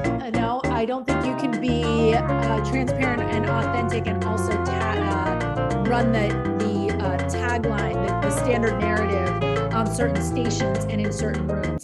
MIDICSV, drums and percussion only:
0, 0, Header, 1, 2, 480
1, 0, Start_track
1, 0, Tempo, 297177
1, 76, Time_signature, 4, 2, 24, 8
1, 19025, End_track
2, 0, Start_track
2, 0, Title_t, "Drums"
2, 68, Note_on_c, 9, 65, 100
2, 70, Note_on_c, 9, 75, 96
2, 73, Note_on_c, 9, 60, 104
2, 78, Note_on_c, 9, 70, 98
2, 230, Note_off_c, 9, 65, 0
2, 232, Note_off_c, 9, 75, 0
2, 234, Note_off_c, 9, 60, 0
2, 240, Note_off_c, 9, 70, 0
2, 548, Note_on_c, 9, 60, 106
2, 548, Note_on_c, 9, 65, 103
2, 548, Note_on_c, 9, 75, 94
2, 558, Note_on_c, 9, 70, 100
2, 709, Note_off_c, 9, 60, 0
2, 709, Note_off_c, 9, 65, 0
2, 709, Note_off_c, 9, 75, 0
2, 720, Note_off_c, 9, 70, 0
2, 1031, Note_on_c, 9, 65, 98
2, 1033, Note_on_c, 9, 60, 104
2, 1033, Note_on_c, 9, 75, 103
2, 1041, Note_on_c, 9, 70, 96
2, 1193, Note_off_c, 9, 65, 0
2, 1194, Note_off_c, 9, 75, 0
2, 1195, Note_off_c, 9, 60, 0
2, 1203, Note_off_c, 9, 70, 0
2, 1746, Note_on_c, 9, 75, 102
2, 1754, Note_on_c, 9, 60, 102
2, 1754, Note_on_c, 9, 65, 95
2, 1761, Note_on_c, 9, 70, 103
2, 1907, Note_off_c, 9, 75, 0
2, 1915, Note_off_c, 9, 65, 0
2, 1916, Note_off_c, 9, 60, 0
2, 1922, Note_off_c, 9, 70, 0
2, 1993, Note_on_c, 9, 65, 70
2, 1996, Note_on_c, 9, 60, 71
2, 2001, Note_on_c, 9, 70, 69
2, 2154, Note_off_c, 9, 65, 0
2, 2157, Note_off_c, 9, 60, 0
2, 2162, Note_off_c, 9, 70, 0
2, 2237, Note_on_c, 9, 60, 33
2, 2244, Note_on_c, 9, 70, 29
2, 2399, Note_off_c, 9, 60, 0
2, 2405, Note_off_c, 9, 70, 0
2, 2467, Note_on_c, 9, 65, 90
2, 2476, Note_on_c, 9, 60, 66
2, 2477, Note_on_c, 9, 75, 66
2, 2480, Note_on_c, 9, 70, 68
2, 2628, Note_off_c, 9, 65, 0
2, 2638, Note_off_c, 9, 60, 0
2, 2638, Note_off_c, 9, 75, 0
2, 2641, Note_off_c, 9, 70, 0
2, 2710, Note_on_c, 9, 65, 72
2, 2727, Note_on_c, 9, 70, 27
2, 2872, Note_off_c, 9, 65, 0
2, 2888, Note_off_c, 9, 70, 0
2, 2947, Note_on_c, 9, 65, 70
2, 2960, Note_on_c, 9, 60, 70
2, 2960, Note_on_c, 9, 70, 67
2, 3108, Note_off_c, 9, 65, 0
2, 3121, Note_off_c, 9, 60, 0
2, 3121, Note_off_c, 9, 70, 0
2, 3202, Note_on_c, 9, 70, 31
2, 3207, Note_on_c, 9, 60, 35
2, 3363, Note_off_c, 9, 70, 0
2, 3369, Note_off_c, 9, 60, 0
2, 3429, Note_on_c, 9, 65, 94
2, 3443, Note_on_c, 9, 70, 67
2, 3444, Note_on_c, 9, 60, 34
2, 3444, Note_on_c, 9, 61, 86
2, 3444, Note_on_c, 9, 75, 62
2, 3590, Note_off_c, 9, 65, 0
2, 3604, Note_off_c, 9, 70, 0
2, 3605, Note_off_c, 9, 75, 0
2, 3606, Note_off_c, 9, 60, 0
2, 3606, Note_off_c, 9, 61, 0
2, 3685, Note_on_c, 9, 70, 29
2, 3688, Note_on_c, 9, 60, 37
2, 3846, Note_off_c, 9, 70, 0
2, 3850, Note_off_c, 9, 60, 0
2, 3912, Note_on_c, 9, 65, 86
2, 3921, Note_on_c, 9, 70, 74
2, 3921, Note_on_c, 9, 75, 61
2, 3924, Note_on_c, 9, 60, 65
2, 4073, Note_off_c, 9, 65, 0
2, 4082, Note_off_c, 9, 70, 0
2, 4082, Note_off_c, 9, 75, 0
2, 4085, Note_off_c, 9, 60, 0
2, 4157, Note_on_c, 9, 65, 68
2, 4163, Note_on_c, 9, 70, 28
2, 4167, Note_on_c, 9, 60, 33
2, 4318, Note_off_c, 9, 65, 0
2, 4325, Note_off_c, 9, 70, 0
2, 4328, Note_off_c, 9, 60, 0
2, 4399, Note_on_c, 9, 70, 73
2, 4402, Note_on_c, 9, 60, 65
2, 4560, Note_off_c, 9, 70, 0
2, 4563, Note_off_c, 9, 60, 0
2, 4646, Note_on_c, 9, 65, 68
2, 4649, Note_on_c, 9, 70, 28
2, 4807, Note_off_c, 9, 65, 0
2, 4810, Note_off_c, 9, 70, 0
2, 4883, Note_on_c, 9, 60, 76
2, 4883, Note_on_c, 9, 65, 96
2, 4887, Note_on_c, 9, 75, 73
2, 4891, Note_on_c, 9, 70, 74
2, 5045, Note_off_c, 9, 60, 0
2, 5045, Note_off_c, 9, 65, 0
2, 5049, Note_off_c, 9, 75, 0
2, 5052, Note_off_c, 9, 70, 0
2, 5127, Note_on_c, 9, 60, 34
2, 5132, Note_on_c, 9, 70, 29
2, 5289, Note_off_c, 9, 60, 0
2, 5293, Note_off_c, 9, 70, 0
2, 5364, Note_on_c, 9, 60, 37
2, 5364, Note_on_c, 9, 61, 86
2, 5366, Note_on_c, 9, 65, 67
2, 5366, Note_on_c, 9, 66, 66
2, 5369, Note_on_c, 9, 70, 64
2, 5526, Note_off_c, 9, 60, 0
2, 5526, Note_off_c, 9, 61, 0
2, 5528, Note_off_c, 9, 65, 0
2, 5528, Note_off_c, 9, 66, 0
2, 5530, Note_off_c, 9, 70, 0
2, 5604, Note_on_c, 9, 65, 88
2, 5607, Note_on_c, 9, 70, 32
2, 5609, Note_on_c, 9, 60, 36
2, 5609, Note_on_c, 9, 75, 69
2, 5765, Note_off_c, 9, 65, 0
2, 5768, Note_off_c, 9, 70, 0
2, 5770, Note_off_c, 9, 60, 0
2, 5771, Note_off_c, 9, 75, 0
2, 5844, Note_on_c, 9, 65, 68
2, 5849, Note_on_c, 9, 70, 69
2, 5851, Note_on_c, 9, 60, 69
2, 6006, Note_off_c, 9, 65, 0
2, 6010, Note_off_c, 9, 70, 0
2, 6013, Note_off_c, 9, 60, 0
2, 6090, Note_on_c, 9, 70, 29
2, 6093, Note_on_c, 9, 60, 32
2, 6252, Note_off_c, 9, 70, 0
2, 6255, Note_off_c, 9, 60, 0
2, 6319, Note_on_c, 9, 65, 94
2, 6328, Note_on_c, 9, 60, 63
2, 6332, Note_on_c, 9, 70, 73
2, 6333, Note_on_c, 9, 75, 64
2, 6481, Note_off_c, 9, 65, 0
2, 6490, Note_off_c, 9, 60, 0
2, 6493, Note_off_c, 9, 70, 0
2, 6495, Note_off_c, 9, 75, 0
2, 6569, Note_on_c, 9, 65, 74
2, 6570, Note_on_c, 9, 70, 28
2, 6730, Note_off_c, 9, 65, 0
2, 6732, Note_off_c, 9, 70, 0
2, 6809, Note_on_c, 9, 65, 69
2, 6809, Note_on_c, 9, 70, 71
2, 6810, Note_on_c, 9, 60, 69
2, 6970, Note_off_c, 9, 65, 0
2, 6970, Note_off_c, 9, 70, 0
2, 6972, Note_off_c, 9, 60, 0
2, 7048, Note_on_c, 9, 60, 38
2, 7054, Note_on_c, 9, 70, 31
2, 7210, Note_off_c, 9, 60, 0
2, 7216, Note_off_c, 9, 70, 0
2, 7283, Note_on_c, 9, 60, 37
2, 7283, Note_on_c, 9, 61, 82
2, 7287, Note_on_c, 9, 65, 97
2, 7289, Note_on_c, 9, 70, 69
2, 7291, Note_on_c, 9, 75, 67
2, 7444, Note_off_c, 9, 60, 0
2, 7444, Note_off_c, 9, 61, 0
2, 7448, Note_off_c, 9, 65, 0
2, 7450, Note_off_c, 9, 70, 0
2, 7453, Note_off_c, 9, 75, 0
2, 7523, Note_on_c, 9, 60, 35
2, 7532, Note_on_c, 9, 70, 30
2, 7685, Note_off_c, 9, 60, 0
2, 7694, Note_off_c, 9, 70, 0
2, 7762, Note_on_c, 9, 60, 71
2, 7769, Note_on_c, 9, 65, 94
2, 7772, Note_on_c, 9, 75, 60
2, 7773, Note_on_c, 9, 70, 75
2, 7923, Note_off_c, 9, 60, 0
2, 7931, Note_off_c, 9, 65, 0
2, 7934, Note_off_c, 9, 70, 0
2, 7934, Note_off_c, 9, 75, 0
2, 8006, Note_on_c, 9, 60, 35
2, 8011, Note_on_c, 9, 70, 29
2, 8013, Note_on_c, 9, 65, 73
2, 8168, Note_off_c, 9, 60, 0
2, 8172, Note_off_c, 9, 70, 0
2, 8175, Note_off_c, 9, 65, 0
2, 8246, Note_on_c, 9, 60, 62
2, 8252, Note_on_c, 9, 70, 73
2, 8407, Note_off_c, 9, 60, 0
2, 8413, Note_off_c, 9, 70, 0
2, 8495, Note_on_c, 9, 70, 29
2, 8499, Note_on_c, 9, 65, 72
2, 8657, Note_off_c, 9, 70, 0
2, 8660, Note_off_c, 9, 65, 0
2, 8728, Note_on_c, 9, 60, 70
2, 8729, Note_on_c, 9, 70, 68
2, 8734, Note_on_c, 9, 65, 93
2, 8736, Note_on_c, 9, 75, 68
2, 8889, Note_off_c, 9, 60, 0
2, 8890, Note_off_c, 9, 70, 0
2, 8895, Note_off_c, 9, 65, 0
2, 8898, Note_off_c, 9, 75, 0
2, 8971, Note_on_c, 9, 70, 30
2, 8973, Note_on_c, 9, 60, 40
2, 9133, Note_off_c, 9, 70, 0
2, 9135, Note_off_c, 9, 60, 0
2, 9211, Note_on_c, 9, 70, 69
2, 9215, Note_on_c, 9, 60, 38
2, 9215, Note_on_c, 9, 61, 85
2, 9218, Note_on_c, 9, 65, 68
2, 9373, Note_off_c, 9, 70, 0
2, 9377, Note_off_c, 9, 60, 0
2, 9377, Note_off_c, 9, 61, 0
2, 9379, Note_off_c, 9, 65, 0
2, 9452, Note_on_c, 9, 70, 30
2, 9454, Note_on_c, 9, 65, 90
2, 9455, Note_on_c, 9, 60, 38
2, 9457, Note_on_c, 9, 75, 65
2, 9614, Note_off_c, 9, 70, 0
2, 9616, Note_off_c, 9, 60, 0
2, 9616, Note_off_c, 9, 65, 0
2, 9619, Note_off_c, 9, 75, 0
2, 9691, Note_on_c, 9, 70, 74
2, 9693, Note_on_c, 9, 60, 69
2, 9697, Note_on_c, 9, 65, 69
2, 9852, Note_off_c, 9, 70, 0
2, 9855, Note_off_c, 9, 60, 0
2, 9858, Note_off_c, 9, 65, 0
2, 9933, Note_on_c, 9, 70, 29
2, 9935, Note_on_c, 9, 60, 36
2, 10094, Note_off_c, 9, 70, 0
2, 10096, Note_off_c, 9, 60, 0
2, 10172, Note_on_c, 9, 70, 68
2, 10174, Note_on_c, 9, 75, 66
2, 10176, Note_on_c, 9, 65, 98
2, 10178, Note_on_c, 9, 60, 64
2, 10333, Note_off_c, 9, 70, 0
2, 10336, Note_off_c, 9, 75, 0
2, 10337, Note_off_c, 9, 65, 0
2, 10340, Note_off_c, 9, 60, 0
2, 10418, Note_on_c, 9, 70, 28
2, 10419, Note_on_c, 9, 65, 69
2, 10579, Note_off_c, 9, 70, 0
2, 10581, Note_off_c, 9, 65, 0
2, 10658, Note_on_c, 9, 60, 74
2, 10659, Note_on_c, 9, 70, 73
2, 10665, Note_on_c, 9, 65, 66
2, 10819, Note_off_c, 9, 60, 0
2, 10821, Note_off_c, 9, 70, 0
2, 10826, Note_off_c, 9, 65, 0
2, 10895, Note_on_c, 9, 70, 29
2, 10902, Note_on_c, 9, 60, 38
2, 11057, Note_off_c, 9, 70, 0
2, 11064, Note_off_c, 9, 60, 0
2, 11130, Note_on_c, 9, 75, 69
2, 11134, Note_on_c, 9, 70, 68
2, 11136, Note_on_c, 9, 65, 96
2, 11136, Note_on_c, 9, 66, 71
2, 11143, Note_on_c, 9, 60, 38
2, 11143, Note_on_c, 9, 61, 88
2, 11292, Note_off_c, 9, 75, 0
2, 11295, Note_off_c, 9, 70, 0
2, 11297, Note_off_c, 9, 65, 0
2, 11297, Note_off_c, 9, 66, 0
2, 11304, Note_off_c, 9, 60, 0
2, 11304, Note_off_c, 9, 61, 0
2, 11376, Note_on_c, 9, 70, 30
2, 11381, Note_on_c, 9, 60, 37
2, 11537, Note_off_c, 9, 70, 0
2, 11543, Note_off_c, 9, 60, 0
2, 11612, Note_on_c, 9, 75, 59
2, 11614, Note_on_c, 9, 70, 72
2, 11616, Note_on_c, 9, 65, 95
2, 11617, Note_on_c, 9, 60, 76
2, 11774, Note_off_c, 9, 75, 0
2, 11776, Note_off_c, 9, 70, 0
2, 11777, Note_off_c, 9, 65, 0
2, 11779, Note_off_c, 9, 60, 0
2, 11856, Note_on_c, 9, 70, 29
2, 11857, Note_on_c, 9, 60, 34
2, 11858, Note_on_c, 9, 65, 69
2, 12018, Note_off_c, 9, 70, 0
2, 12019, Note_off_c, 9, 60, 0
2, 12020, Note_off_c, 9, 65, 0
2, 12092, Note_on_c, 9, 70, 76
2, 12095, Note_on_c, 9, 60, 67
2, 12254, Note_off_c, 9, 70, 0
2, 12256, Note_off_c, 9, 60, 0
2, 12332, Note_on_c, 9, 70, 29
2, 12335, Note_on_c, 9, 65, 74
2, 12493, Note_off_c, 9, 70, 0
2, 12496, Note_off_c, 9, 65, 0
2, 12567, Note_on_c, 9, 75, 70
2, 12572, Note_on_c, 9, 65, 91
2, 12574, Note_on_c, 9, 60, 73
2, 12576, Note_on_c, 9, 70, 73
2, 12729, Note_off_c, 9, 75, 0
2, 12734, Note_off_c, 9, 65, 0
2, 12736, Note_off_c, 9, 60, 0
2, 12737, Note_off_c, 9, 70, 0
2, 12814, Note_on_c, 9, 70, 32
2, 12815, Note_on_c, 9, 60, 39
2, 12976, Note_off_c, 9, 60, 0
2, 12976, Note_off_c, 9, 70, 0
2, 13049, Note_on_c, 9, 65, 75
2, 13050, Note_on_c, 9, 70, 71
2, 13054, Note_on_c, 9, 60, 36
2, 13054, Note_on_c, 9, 61, 90
2, 13211, Note_off_c, 9, 65, 0
2, 13212, Note_off_c, 9, 70, 0
2, 13215, Note_off_c, 9, 60, 0
2, 13215, Note_off_c, 9, 61, 0
2, 13281, Note_on_c, 9, 75, 65
2, 13284, Note_on_c, 9, 65, 89
2, 13289, Note_on_c, 9, 70, 32
2, 13295, Note_on_c, 9, 60, 36
2, 13443, Note_off_c, 9, 75, 0
2, 13445, Note_off_c, 9, 65, 0
2, 13451, Note_off_c, 9, 70, 0
2, 13457, Note_off_c, 9, 60, 0
2, 13523, Note_on_c, 9, 65, 70
2, 13525, Note_on_c, 9, 70, 75
2, 13532, Note_on_c, 9, 60, 75
2, 13684, Note_off_c, 9, 65, 0
2, 13687, Note_off_c, 9, 70, 0
2, 13694, Note_off_c, 9, 60, 0
2, 13767, Note_on_c, 9, 70, 30
2, 13771, Note_on_c, 9, 60, 35
2, 13929, Note_off_c, 9, 70, 0
2, 13932, Note_off_c, 9, 60, 0
2, 14002, Note_on_c, 9, 65, 98
2, 14003, Note_on_c, 9, 75, 64
2, 14007, Note_on_c, 9, 70, 70
2, 14008, Note_on_c, 9, 60, 63
2, 14164, Note_off_c, 9, 65, 0
2, 14165, Note_off_c, 9, 75, 0
2, 14168, Note_off_c, 9, 70, 0
2, 14169, Note_off_c, 9, 60, 0
2, 14245, Note_on_c, 9, 65, 73
2, 14247, Note_on_c, 9, 70, 31
2, 14407, Note_off_c, 9, 65, 0
2, 14409, Note_off_c, 9, 70, 0
2, 14484, Note_on_c, 9, 60, 72
2, 14484, Note_on_c, 9, 70, 77
2, 14490, Note_on_c, 9, 65, 74
2, 14646, Note_off_c, 9, 60, 0
2, 14646, Note_off_c, 9, 70, 0
2, 14651, Note_off_c, 9, 65, 0
2, 14722, Note_on_c, 9, 70, 33
2, 14728, Note_on_c, 9, 60, 37
2, 14884, Note_off_c, 9, 70, 0
2, 14890, Note_off_c, 9, 60, 0
2, 14962, Note_on_c, 9, 65, 97
2, 14963, Note_on_c, 9, 70, 69
2, 14963, Note_on_c, 9, 75, 66
2, 14973, Note_on_c, 9, 60, 37
2, 14973, Note_on_c, 9, 61, 88
2, 15124, Note_off_c, 9, 65, 0
2, 15124, Note_off_c, 9, 70, 0
2, 15125, Note_off_c, 9, 75, 0
2, 15134, Note_off_c, 9, 60, 0
2, 15134, Note_off_c, 9, 61, 0
2, 15203, Note_on_c, 9, 70, 33
2, 15206, Note_on_c, 9, 60, 38
2, 15364, Note_off_c, 9, 70, 0
2, 15368, Note_off_c, 9, 60, 0
2, 15437, Note_on_c, 9, 65, 89
2, 15437, Note_on_c, 9, 70, 73
2, 15440, Note_on_c, 9, 75, 66
2, 15446, Note_on_c, 9, 60, 75
2, 15598, Note_off_c, 9, 70, 0
2, 15599, Note_off_c, 9, 65, 0
2, 15601, Note_off_c, 9, 75, 0
2, 15608, Note_off_c, 9, 60, 0
2, 15680, Note_on_c, 9, 70, 32
2, 15684, Note_on_c, 9, 65, 68
2, 15686, Note_on_c, 9, 60, 34
2, 15842, Note_off_c, 9, 70, 0
2, 15845, Note_off_c, 9, 65, 0
2, 15848, Note_off_c, 9, 60, 0
2, 15919, Note_on_c, 9, 70, 70
2, 15924, Note_on_c, 9, 60, 62
2, 16080, Note_off_c, 9, 70, 0
2, 16085, Note_off_c, 9, 60, 0
2, 16157, Note_on_c, 9, 70, 30
2, 16167, Note_on_c, 9, 65, 76
2, 16318, Note_off_c, 9, 70, 0
2, 16329, Note_off_c, 9, 65, 0
2, 16399, Note_on_c, 9, 65, 96
2, 16403, Note_on_c, 9, 75, 72
2, 16404, Note_on_c, 9, 60, 72
2, 16404, Note_on_c, 9, 70, 75
2, 16560, Note_off_c, 9, 65, 0
2, 16564, Note_off_c, 9, 75, 0
2, 16565, Note_off_c, 9, 60, 0
2, 16566, Note_off_c, 9, 70, 0
2, 16641, Note_on_c, 9, 60, 37
2, 16645, Note_on_c, 9, 70, 33
2, 16803, Note_off_c, 9, 60, 0
2, 16806, Note_off_c, 9, 70, 0
2, 16874, Note_on_c, 9, 70, 67
2, 16880, Note_on_c, 9, 65, 76
2, 16880, Note_on_c, 9, 66, 74
2, 16884, Note_on_c, 9, 60, 37
2, 16884, Note_on_c, 9, 61, 97
2, 17036, Note_off_c, 9, 70, 0
2, 17041, Note_off_c, 9, 65, 0
2, 17041, Note_off_c, 9, 66, 0
2, 17045, Note_off_c, 9, 60, 0
2, 17045, Note_off_c, 9, 61, 0
2, 17118, Note_on_c, 9, 70, 31
2, 17118, Note_on_c, 9, 75, 71
2, 17120, Note_on_c, 9, 65, 99
2, 17128, Note_on_c, 9, 60, 37
2, 17280, Note_off_c, 9, 70, 0
2, 17280, Note_off_c, 9, 75, 0
2, 17282, Note_off_c, 9, 65, 0
2, 17289, Note_off_c, 9, 60, 0
2, 17356, Note_on_c, 9, 70, 72
2, 17364, Note_on_c, 9, 60, 68
2, 17365, Note_on_c, 9, 65, 65
2, 17517, Note_off_c, 9, 70, 0
2, 17526, Note_off_c, 9, 60, 0
2, 17526, Note_off_c, 9, 65, 0
2, 17599, Note_on_c, 9, 70, 28
2, 17605, Note_on_c, 9, 60, 33
2, 17761, Note_off_c, 9, 70, 0
2, 17767, Note_off_c, 9, 60, 0
2, 17836, Note_on_c, 9, 65, 94
2, 17836, Note_on_c, 9, 75, 65
2, 17841, Note_on_c, 9, 60, 62
2, 17843, Note_on_c, 9, 70, 72
2, 17998, Note_off_c, 9, 65, 0
2, 17998, Note_off_c, 9, 75, 0
2, 18003, Note_off_c, 9, 60, 0
2, 18004, Note_off_c, 9, 70, 0
2, 18075, Note_on_c, 9, 65, 69
2, 18075, Note_on_c, 9, 70, 30
2, 18237, Note_off_c, 9, 65, 0
2, 18237, Note_off_c, 9, 70, 0
2, 18317, Note_on_c, 9, 65, 70
2, 18318, Note_on_c, 9, 70, 70
2, 18320, Note_on_c, 9, 60, 75
2, 18479, Note_off_c, 9, 65, 0
2, 18479, Note_off_c, 9, 70, 0
2, 18481, Note_off_c, 9, 60, 0
2, 18554, Note_on_c, 9, 70, 30
2, 18562, Note_on_c, 9, 60, 34
2, 18716, Note_off_c, 9, 70, 0
2, 18723, Note_off_c, 9, 60, 0
2, 18792, Note_on_c, 9, 70, 67
2, 18793, Note_on_c, 9, 75, 65
2, 18794, Note_on_c, 9, 65, 96
2, 18801, Note_on_c, 9, 60, 36
2, 18801, Note_on_c, 9, 61, 83
2, 18953, Note_off_c, 9, 70, 0
2, 18954, Note_off_c, 9, 75, 0
2, 18955, Note_off_c, 9, 65, 0
2, 18963, Note_off_c, 9, 60, 0
2, 18963, Note_off_c, 9, 61, 0
2, 19025, End_track
0, 0, End_of_file